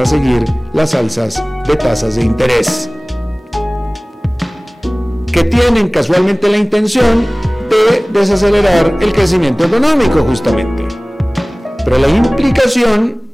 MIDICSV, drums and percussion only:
0, 0, Header, 1, 2, 480
1, 0, Start_track
1, 0, Key_signature, 5, "minor"
1, 0, Tempo, 869565
1, 28, Time_signature, 4, 2, 24, 8
1, 6955, End_track
2, 0, Start_track
2, 0, Title_t, "Drums"
2, 26, Note_on_c, 9, 42, 88
2, 27, Note_on_c, 9, 36, 111
2, 81, Note_off_c, 9, 42, 0
2, 83, Note_off_c, 9, 36, 0
2, 255, Note_on_c, 9, 42, 49
2, 268, Note_on_c, 9, 36, 81
2, 310, Note_off_c, 9, 42, 0
2, 323, Note_off_c, 9, 36, 0
2, 501, Note_on_c, 9, 42, 81
2, 513, Note_on_c, 9, 26, 78
2, 513, Note_on_c, 9, 38, 99
2, 556, Note_off_c, 9, 42, 0
2, 568, Note_off_c, 9, 38, 0
2, 569, Note_off_c, 9, 26, 0
2, 744, Note_on_c, 9, 42, 58
2, 800, Note_off_c, 9, 42, 0
2, 911, Note_on_c, 9, 42, 37
2, 966, Note_off_c, 9, 42, 0
2, 995, Note_on_c, 9, 42, 74
2, 1050, Note_off_c, 9, 42, 0
2, 1218, Note_on_c, 9, 42, 52
2, 1224, Note_on_c, 9, 36, 82
2, 1273, Note_off_c, 9, 42, 0
2, 1279, Note_off_c, 9, 36, 0
2, 1461, Note_on_c, 9, 42, 69
2, 1478, Note_on_c, 9, 38, 96
2, 1479, Note_on_c, 9, 26, 78
2, 1516, Note_off_c, 9, 42, 0
2, 1534, Note_off_c, 9, 26, 0
2, 1534, Note_off_c, 9, 38, 0
2, 1703, Note_on_c, 9, 42, 61
2, 1759, Note_off_c, 9, 42, 0
2, 1948, Note_on_c, 9, 42, 89
2, 2003, Note_off_c, 9, 42, 0
2, 2182, Note_on_c, 9, 42, 50
2, 2237, Note_off_c, 9, 42, 0
2, 2342, Note_on_c, 9, 36, 83
2, 2398, Note_off_c, 9, 36, 0
2, 2426, Note_on_c, 9, 42, 83
2, 2438, Note_on_c, 9, 26, 80
2, 2438, Note_on_c, 9, 38, 95
2, 2481, Note_off_c, 9, 42, 0
2, 2493, Note_off_c, 9, 26, 0
2, 2493, Note_off_c, 9, 38, 0
2, 2580, Note_on_c, 9, 42, 37
2, 2636, Note_off_c, 9, 42, 0
2, 2666, Note_on_c, 9, 42, 55
2, 2722, Note_off_c, 9, 42, 0
2, 2915, Note_on_c, 9, 42, 75
2, 2970, Note_off_c, 9, 42, 0
2, 3065, Note_on_c, 9, 36, 90
2, 3120, Note_off_c, 9, 36, 0
2, 3140, Note_on_c, 9, 42, 51
2, 3196, Note_off_c, 9, 42, 0
2, 3384, Note_on_c, 9, 42, 72
2, 3402, Note_on_c, 9, 26, 81
2, 3402, Note_on_c, 9, 38, 102
2, 3439, Note_off_c, 9, 42, 0
2, 3457, Note_off_c, 9, 26, 0
2, 3457, Note_off_c, 9, 38, 0
2, 3625, Note_on_c, 9, 42, 59
2, 3681, Note_off_c, 9, 42, 0
2, 3868, Note_on_c, 9, 42, 91
2, 3869, Note_on_c, 9, 36, 108
2, 3869, Note_on_c, 9, 49, 94
2, 3923, Note_off_c, 9, 42, 0
2, 3924, Note_off_c, 9, 36, 0
2, 3924, Note_off_c, 9, 49, 0
2, 4099, Note_on_c, 9, 42, 53
2, 4110, Note_on_c, 9, 36, 81
2, 4154, Note_off_c, 9, 42, 0
2, 4165, Note_off_c, 9, 36, 0
2, 4347, Note_on_c, 9, 42, 83
2, 4360, Note_on_c, 9, 26, 82
2, 4360, Note_on_c, 9, 38, 99
2, 4403, Note_off_c, 9, 42, 0
2, 4415, Note_off_c, 9, 26, 0
2, 4415, Note_off_c, 9, 38, 0
2, 4587, Note_on_c, 9, 42, 55
2, 4642, Note_off_c, 9, 42, 0
2, 4753, Note_on_c, 9, 42, 37
2, 4809, Note_off_c, 9, 42, 0
2, 4837, Note_on_c, 9, 42, 78
2, 4892, Note_off_c, 9, 42, 0
2, 5059, Note_on_c, 9, 42, 55
2, 5066, Note_on_c, 9, 36, 87
2, 5115, Note_off_c, 9, 42, 0
2, 5121, Note_off_c, 9, 36, 0
2, 5302, Note_on_c, 9, 42, 77
2, 5319, Note_on_c, 9, 38, 100
2, 5320, Note_on_c, 9, 26, 81
2, 5357, Note_off_c, 9, 42, 0
2, 5375, Note_off_c, 9, 26, 0
2, 5375, Note_off_c, 9, 38, 0
2, 5545, Note_on_c, 9, 42, 62
2, 5600, Note_off_c, 9, 42, 0
2, 5785, Note_on_c, 9, 42, 88
2, 5840, Note_off_c, 9, 42, 0
2, 6016, Note_on_c, 9, 42, 54
2, 6071, Note_off_c, 9, 42, 0
2, 6182, Note_on_c, 9, 36, 83
2, 6237, Note_off_c, 9, 36, 0
2, 6266, Note_on_c, 9, 42, 91
2, 6279, Note_on_c, 9, 26, 83
2, 6279, Note_on_c, 9, 38, 102
2, 6322, Note_off_c, 9, 42, 0
2, 6334, Note_off_c, 9, 26, 0
2, 6334, Note_off_c, 9, 38, 0
2, 6507, Note_on_c, 9, 42, 57
2, 6563, Note_off_c, 9, 42, 0
2, 6676, Note_on_c, 9, 42, 37
2, 6731, Note_off_c, 9, 42, 0
2, 6757, Note_on_c, 9, 42, 76
2, 6812, Note_off_c, 9, 42, 0
2, 6906, Note_on_c, 9, 36, 88
2, 6955, Note_off_c, 9, 36, 0
2, 6955, End_track
0, 0, End_of_file